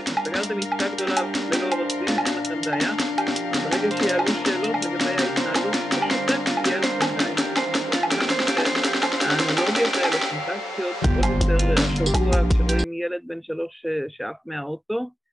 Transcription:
0.00 2.24 G3 medium
0.00 8.08 D4 medium
0.00 10.31 D4 medium
0.00 2.23 A#4 medium
0.00 8.08 F5 medium
0.00 riser medium
0.07 snare soft
0.07 closed hi-hat medium
0.17 low woodblock medium
0.25 closed hi-hat soft
0.35 snare soft
0.43 closed hi-hat medium
0.62 closed hi-hat medium
0.72 low woodblock medium
0.80 snare soft
0.80 closed hi-hat medium
0.98 1.51 G4 medium
0.98 closed hi-hat medium
1.08 snare soft
1.17 closed hi-hat medium
1.17 low woodblock medium
1.35 snare medium
1.35 closed hi-hat medium
1.53 1.70 G4 medium
1.53 snare medium
1.53 closed hi-hat medium
1.72 2.06 C5 medium
1.72 closed hi-hat soft
1.72 low woodblock medium
1.90 closed hi-hat medium
2.08 2.19 F4 medium
2.08 snare medium
2.08 closed hi-hat medium
2.18 low woodblock medium
2.26 5.16 F3 medium
2.26 8.08 A#4 medium
2.26 snare medium
2.26 closed hi-hat medium
2.45 closed hi-hat medium
2.63 closed hi-hat medium
2.73 low woodblock soft
2.81 snare medium
2.81 closed hi-hat medium
3.00 snare medium
3.00 closed hi-hat medium
3.18 3.71 G4 medium
3.18 closed hi-hat soft
3.18 low woodblock medium
3.28 snare medium
3.36 closed hi-hat medium
3.54 snare medium
3.54 closed hi-hat medium
3.73 3.89 G4 medium
3.73 snare medium
3.73 closed hi-hat medium
3.73 low woodblock soft
3.91 4.26 C5 medium
3.91 closed hi-hat soft
3.97 snare medium
3.97 closed hi-hat soft
4.03 closed hi-hat soft
4.09 closed hi-hat medium
4.19 low woodblock medium
4.27 4.39 F4 medium
4.27 snare medium
4.27 closed hi-hat medium
4.46 snare medium
4.46 closed hi-hat medium
4.64 closed hi-hat soft
4.74 low woodblock soft
4.82 closed hi-hat medium
5.01 snare medium
5.01 closed hi-hat medium
5.19 8.09 G3 medium
5.19 5.36 G4 medium
5.19 snare medium
5.19 closed hi-hat medium
5.37 5.72 C5 medium
5.37 snare medium
5.37 closed hi-hat medium
5.56 snare medium
5.56 closed hi-hat medium
5.56 low woodblock soft
5.74 5.85 F4 medium
5.74 snare medium
5.74 closed hi-hat medium
5.92 6.09 G4 medium
5.92 snare medium
5.92 closed hi-hat medium
6.02 low woodblock medium
6.10 6.45 C5 medium
6.10 snare medium
6.10 closed hi-hat soft
6.29 snare medium
6.29 closed hi-hat medium
6.47 6.58 F4 medium
6.47 snare medium
6.47 closed hi-hat medium
6.57 low woodblock medium
6.65 6.82 G4 medium
6.65 snare medium
6.65 closed hi-hat medium
6.83 7.18 C5 medium
6.83 snare medium
6.83 closed hi-hat medium
7.02 snare medium
7.02 closed hi-hat medium
7.02 low woodblock medium
7.20 7.31 F4 medium
7.20 snare medium
7.20 closed hi-hat medium
7.38 7.55 G4 medium
7.38 snare medium
7.38 closed hi-hat medium
7.56 7.92 C5 medium
7.56 snare medium
7.56 closed hi-hat soft
7.56 low woodblock medium
7.75 snare medium
7.75 closed hi-hat medium
7.93 8.04 F4 medium
7.93 snare medium
7.93 closed hi-hat medium
8.03 low woodblock medium
8.11 11.01 F3 medium
8.11 11.01 C4 medium
8.11 8.28 G4 medium
8.11 11.01 A4 medium
8.11 11.01 F5 medium
8.11 snare medium
8.11 closed hi-hat medium
8.22 snare medium
8.30 8.47 C5 medium
8.30 snare medium
8.30 closed hi-hat medium
8.40 snare medium
8.48 8.65 G4 medium
8.48 snare medium
8.48 closed hi-hat medium
8.58 snare medium
8.58 low woodblock medium
8.66 8.83 C5 medium
8.66 snare medium
8.66 closed hi-hat medium
8.76 snare medium
8.84 9.01 G4 medium
8.84 snare loud
8.84 closed hi-hat medium
8.94 snare medium
9.03 9.20 C5 medium
9.03 snare loud
9.03 closed hi-hat soft
9.03 low woodblock medium
9.13 snare medium
9.21 9.38 G4 medium
9.21 snare medium
9.21 closed hi-hat medium
9.31 snare medium
9.39 9.57 C5 medium
9.39 snare loud
9.39 closed hi-hat medium
9.50 snare medium
9.57 9.74 G4 medium
9.57 snare loud
9.57 closed hi-hat medium
9.57 low woodblock medium
9.68 snare medium
9.76 9.93 G4 medium
9.76 snare loud
9.76 closed hi-hat medium
9.86 snare medium
9.94 10.11 G4 medium
9.94 snare loud
9.94 closed hi-hat medium
10.04 snare medium
10.04 low woodblock medium
10.13 10.29 G4 medium
10.13 snare loud
10.13 closed hi-hat medium
10.23 snare medium
11.04 11.40 G1 medium
11.04 12.84 D3 medium
11.04 12.84 G3 medium
11.04 12.84 A#3 medium
11.04 12.84 D4 medium
11.04 12.84 F4 medium
11.04 11.21 G4 medium
11.04 kick loud
11.04 closed hi-hat medium
11.04 impact medium
11.23 11.58 C5 medium
11.23 closed hi-hat medium
11.23 low woodblock medium
11.41 12.13 G1 loud
11.41 closed hi-hat medium
11.59 11.70 F4 medium
11.59 closed hi-hat medium
11.78 snare loud
11.78 closed hi-hat medium
11.96 closed hi-hat soft
12.06 12.32 G4 medium
12.06 tambourine medium
12.14 12.84 A#1 medium
12.14 closed hi-hat medium
12.14 low woodblock medium
12.32 kick medium
12.32 closed hi-hat medium
12.32 low woodblock soft
12.51 kick loud
12.51 closed hi-hat medium
12.69 12.84 G4 medium
12.69 closed hi-hat medium
12.79 tambourine soft

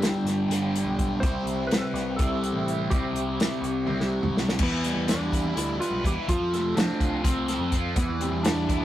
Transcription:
0.00 0.49 G2 medium
0.00 0.50 D3 medium
0.00 0.49 G3 medium
0.00 4.57 G3 medium
0.00 1.20 B3 medium
0.00 1.20 D4 medium
0.00 4.57 G4 medium
0.00 snare medium
0.00 closed hi-hat medium
0.24 0.48 G1 medium
0.24 snare soft
0.24 closed hi-hat medium
0.49 0.84 G1 medium
0.49 1.21 D3 medium
0.49 1.24 G3 medium
0.49 snare soft
0.49 closed hi-hat medium
0.54 1.23 G2 medium
0.76 closed hi-hat medium
0.85 1.20 B1 medium
0.99 kick medium
0.99 closed hi-hat medium
1.20 1.34 C2 medium
1.20 2.17 C3 medium
1.20 2.20 G3 medium
1.20 4.57 C4 medium
1.20 1.67 C5 medium
1.20 kick loud
1.20 closed hi-hat medium
1.25 2.19 C4 medium
1.25 4.58 E4 medium
1.44 1.68 C2 medium
1.44 closed hi-hat medium
1.67 1.77 B4 medium
1.71 snare loud
1.71 closed hi-hat medium
1.78 1.85 A4 medium
1.78 2.19 B4 medium
1.94 2.17 C2 loud
1.94 snare soft
1.94 closed hi-hat medium
2.16 2.53 C2 medium
2.16 2.88 C3 medium
2.16 2.63 A4 medium
2.16 kick loud
2.16 closed hi-hat medium
2.21 2.92 G3 medium
2.21 2.92 C4 medium
2.44 closed hi-hat medium
2.53 2.89 A1 medium
2.68 closed hi-hat medium
2.90 3.03 C2 medium
2.90 3.86 C3 medium
2.90 3.87 G3 medium
2.90 4.08 G4 loud
2.90 kick medium
2.90 closed hi-hat medium
2.94 3.85 C4 medium
3.13 3.37 C2 medium
3.13 closed hi-hat medium
3.40 snare loud
3.40 closed hi-hat medium
3.61 3.85 C2 medium
3.61 closed hi-hat medium
3.86 4.21 C2 medium
3.86 4.59 G3 medium
3.86 4.58 C4 medium
3.86 high tom medium
3.90 4.60 C3 medium
4.00 snare medium
4.22 4.57 B1 medium
4.22 mid tom medium
4.37 snare medium
4.49 snare medium
4.58 4.69 E2 medium
4.58 5.81 E3 medium
4.58 kick loud
4.58 crash loud
4.63 5.11 B3 medium
4.70 4.94 E2 medium
4.84 6.04 G3 medium
4.84 closed hi-hat medium
4.95 5.41 E2 medium
5.08 5.55 D4 medium
5.08 5.58 D4 medium
5.08 snare loud
5.08 closed hi-hat medium
5.32 6.03 E4 medium
5.32 kick medium
5.32 closed hi-hat medium
5.43 5.54 E2 medium
5.55 5.78 D2 medium
5.55 6.29 D4 medium
5.55 5.80 E4 medium
5.55 closed hi-hat medium
5.80 6.05 F4 loud
5.80 6.29 B4 medium
5.80 closed hi-hat medium
5.91 6.03 B1 medium
6.04 6.16 E2 medium
6.04 6.28 E4 medium
6.04 6.13 G4 loud
6.04 kick medium
6.04 closed hi-hat medium
6.28 6.39 F2 medium
6.28 7.48 F3 medium
6.28 6.73 F4 medium
6.28 kick medium
6.28 closed hi-hat medium
6.39 6.74 F2 medium
6.53 7.73 A3 medium
6.53 snare soft
6.53 closed hi-hat medium
6.76 6.87 F3 loud
6.76 7.23 C4 medium
6.76 7.24 D4 loud
6.76 snare loud
6.76 closed hi-hat medium
7.00 7.57 C2 medium
7.00 7.72 F4 medium
7.00 kick medium
7.00 closed hi-hat medium
7.24 7.75 C4 medium
7.24 7.97 C4 medium
7.24 kick medium
7.24 snare soft
7.24 closed hi-hat medium
7.48 7.97 A4 medium
7.48 snare soft
7.48 closed hi-hat medium
7.59 7.94 F2 medium
7.72 7.97 F4 medium
7.72 kick medium
7.72 closed hi-hat medium
7.96 8.08 E2 medium
7.96 8.84 E3 medium
7.96 8.21 B3 medium
7.96 8.84 E4 medium
7.96 8.84 G4 medium
7.96 8.84 B4 medium
7.96 8.84 D5 medium
7.96 kick loud
7.96 closed hi-hat medium
8.08 8.31 E2 medium
8.21 8.84 G3 medium
8.21 8.43 C4 medium
8.21 closed hi-hat medium
8.31 8.77 E2 medium
8.43 8.84 D4 medium
8.43 snare loud
8.43 closed hi-hat loud
8.69 8.84 E4 medium
8.69 kick medium
8.69 closed hi-hat medium
8.80 8.84 E2 medium

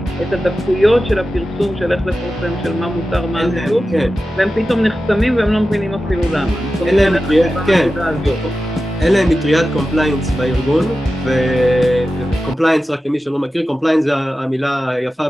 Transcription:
0.06 0.27 F#1 medium
0.06 2.11 F#2 medium
0.06 2.10 C#3 medium
0.06 2.10 F#3 medium
0.06 2.11 A3 medium
0.06 2.11 C#4 medium
0.06 2.12 F#4 medium
0.06 kick medium
0.06 closed hi-hat medium
0.32 0.52 F#1 medium
0.58 0.78 F#1 medium
0.58 snare medium
0.58 closed hi-hat soft
0.84 1.03 F#1 medium
1.09 1.29 F#1 medium
1.09 kick loud
1.09 closed hi-hat medium
1.35 1.55 F#1 medium
1.35 kick medium
1.61 1.81 B1 medium
1.61 snare loud
1.61 closed hi-hat medium
1.86 2.06 C#2 medium
1.99 kick medium
2.11 2.32 B1 medium
2.11 4.16 B2 medium
2.11 4.16 F#3 medium
2.11 4.16 B3 medium
2.11 4.17 D4 medium
2.11 4.17 F#4 medium
2.11 kick medium
2.11 closed hi-hat medium
2.38 2.57 B1 medium
2.64 2.84 F#2 medium
2.64 snare medium
2.64 closed hi-hat medium
2.89 3.09 A1 medium
3.15 3.35 B1 medium
3.15 kick medium
3.15 closed hi-hat medium
3.42 3.61 B1 medium
3.66 3.86 A2 medium
3.66 snare loud
3.66 closed hi-hat medium
3.92 4.12 F#2 medium
4.04 kick medium
4.16 4.37 E1 medium
4.16 6.20 E2 medium
4.16 6.21 B2 medium
4.16 6.20 E3 medium
4.16 6.21 A3 medium
4.16 6.21 E4 medium
4.16 6.21 A4 medium
4.16 6.21 B4 medium
4.16 kick medium
4.16 closed hi-hat medium
4.43 4.63 E1 medium
4.69 4.89 E1 medium
4.69 snare loud
4.69 closed hi-hat medium
4.95 5.15 E1 medium
5.20 5.40 E1 medium
5.20 kick loud
5.20 closed hi-hat medium
5.46 5.66 E1 medium
5.46 kick medium
5.71 5.91 A1 medium
5.71 snare loud
5.71 closed hi-hat medium
5.89 6.12 B3 medium
5.89 6.13 C4 medium
5.95 6.17 F1 medium
5.95 6.15 D4 medium
5.95 6.16 E4 medium
6.00 6.18 F4 medium
6.00 6.19 G4 medium
6.05 6.20 A4 medium
6.05 6.22 B4 medium
6.10 6.23 C5 medium
6.10 6.25 D5 medium
6.10 kick medium
6.16 6.26 E5 medium
6.16 6.27 F5 medium
6.22 6.47 F#1 medium
6.22 6.47 F#2 medium
6.22 6.46 C#3 medium
6.22 6.47 F#3 loud
6.22 kick loud
6.22 crash loud
6.36 snare soft
6.48 6.96 C#2 loud
6.48 6.98 C#3 medium
6.48 6.98 G#3 medium
6.48 6.99 C#4 medium
6.48 6.99 G#4 medium
6.48 6.97 C#5 medium
6.48 6.99 G#5 medium
6.48 kick loud
6.48 open hi-hat medium
6.74 snare loud
6.74 open hi-hat medium
6.98 8.22 F#1 medium
6.98 8.25 F#2 medium
6.98 8.24 C#3 loud
6.98 8.25 F#3 loud
6.98 8.25 F#4 medium
6.98 8.24 A4 medium
6.98 8.25 C#5 medium
6.98 8.24 A5 medium
6.98 kick loud
6.98 open hi-hat medium
7.24 open hi-hat medium
7.49 open hi-hat medium
7.75 snare loud
7.75 open hi-hat medium
8.00 open hi-hat medium
8.14 snare soft
8.25 8.98 A1 medium
8.25 9.01 A2 medium
8.25 9.01 E3 loud
8.25 9.01 A3 loud
8.25 9.01 A4 medium
8.25 9.01 E5 medium
8.25 9.01 A5 medium
8.25 kick loud
8.25 open hi-hat medium
8.39 snare soft
8.51 open hi-hat medium
8.76 snare loud
8.76 open hi-hat medium
9.01 9.26 B1 medium
9.01 9.26 B2 medium
9.01 9.26 F#3 medium
9.01 9.27 B3 medium
9.01 kick loud
9.01 crash loud
9.15 snare soft
9.26 9.75 D2 medium
9.26 9.77 D3 medium
9.26 9.77 A3 medium
9.26 9.78 D4 medium
9.26 9.77 A4 medium
9.26 9.78 D5 medium
9.26 9.77 A5 medium
9.26 kick loud
9.53 open hi-hat medium
9.78 10.25 F#1 medium
9.78 10.27 F#2 medium
9.78 10.28 C#3 medium
9.78 10.28 F#3 loud
9.78 10.54 F#4 medium
9.78 10.54 A4 medium
9.78 10.54 C#5 medium
9.78 10.54 A5 medium
9.78 snare loud
9.78 open hi-hat medium
10.03 open hi-hat medium
10.28 10.53 F#1 loud
10.28 10.54 F#2 medium
10.28 10.52 C#3 loud
10.28 10.54 F#3 loud
10.28 kick loud
10.28 open hi-hat medium
10.42 snare soft
10.54 11.02 C#2 loud
10.54 11.04 C#3 medium
10.54 11.04 G#3 loud
10.54 11.05 C#4 loud
10.54 11.05 G#4 medium
10.54 11.05 C#5 medium
10.54 11.05 G#5 medium
10.54 kick loud
10.54 open hi-hat medium
10.80 snare loud
10.80 open hi-hat medium
11.04 12.28 F#1 loud
11.04 12.31 F#2 medium
11.04 12.31 C#3 loud
11.04 12.31 F#3 medium
11.04 12.31 F#4 medium
11.04 12.31 A4 medium
11.04 12.31 C#5 medium
11.04 12.32 A5 medium
11.04 kick loud
11.04 crash medium
11.19 snare soft
11.56 open hi-hat medium
11.82 snare loud
11.82 open hi-hat medium
12.08 open hi-hat medium
12.21 snare soft
12.32 12.54 A1 medium
12.32 12.54 A2 loud
12.32 12.54 E3 loud
12.32 12.54 A3 loud
12.32 12.54 A4 medium
12.32 12.54 E5 medium
12.32 12.54 A5 medium
12.32 kick loud
12.32 open hi-hat medium

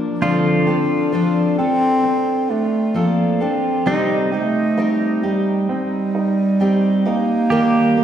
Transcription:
0.00 0.21 F3 soft
0.00 0.22 A#3 soft
0.00 0.22 D4 soft
0.00 1.55 D4 medium
0.00 0.22 A#4 soft
0.21 0.67 D3 medium
0.21 3.87 F3 medium
0.21 0.68 F3 medium
0.21 0.68 C4 medium
0.21 0.67 D4 medium
0.21 3.98 F4 medium
0.21 0.66 A4 medium
0.67 2.02 C4 medium
0.67 1.12 C4 soft
0.67 1.13 D4 soft
0.67 1.13 A4 medium
1.12 1.58 F3 medium
1.12 1.59 C4 medium
1.12 2.48 D4 medium
1.12 1.58 D4 medium
1.12 1.57 A4 medium
1.58 2.52 C4 loud
1.58 2.94 C4 soft
1.58 2.94 D4 soft
1.58 2.94 A4 medium
1.58 2.95 A4 medium
2.04 3.85 C4 medium
2.50 2.98 A3 loud
2.50 3.40 D4 medium
2.94 3.41 F3 medium
2.94 3.43 A#3 medium
2.94 3.41 C4 medium
2.94 3.40 D4 medium
2.94 3.96 A4 medium
2.94 3.39 A4 medium
3.40 4.05 C4 loud
3.40 3.85 C4 soft
3.40 3.96 D4 medium
3.40 3.87 D4 soft
3.40 3.86 A4 soft
3.86 4.32 C3 medium
3.86 4.32 G3 medium
3.86 4.30 C4 medium
3.86 4.32 C4 medium
3.86 4.32 D#4 medium
3.86 4.31 G4 medium
4.32 5.20 A3 loud
4.32 5.68 C4 medium
4.32 4.77 C4 soft
4.32 4.78 D#4 soft
4.32 4.78 G4 soft
4.77 5.23 G3 medium
4.77 5.24 C4 medium
4.77 6.13 D#4 medium
4.77 5.23 D#4 medium
4.77 5.22 G4 medium
5.23 5.67 G3 medium
5.23 6.60 C4 soft
5.23 6.60 D#4 soft
5.23 6.59 G4 medium
5.23 6.60 G4 medium
5.69 7.09 G3 loud
5.69 7.52 C4 medium
6.15 7.05 D#4 medium
6.60 7.06 G3 medium
6.60 7.06 C4 medium
6.60 7.05 D#4 medium
6.60 7.61 G4 medium
6.60 7.04 G4 medium
7.05 8.04 A#3 loud
7.05 7.51 C4 soft
7.05 7.51 D#4 medium
7.05 7.61 D#4 medium
7.05 7.51 G4 medium
7.51 7.97 D#3 medium
7.51 7.97 G3 medium
7.51 7.96 A#3 medium
7.51 7.97 A#3 medium
7.51 7.97 D#4 medium
7.51 7.95 G4 medium
7.97 8.04 A#3 medium
7.97 8.04 A#3 soft
7.97 8.04 D#4 soft
7.97 8.04 G4 medium

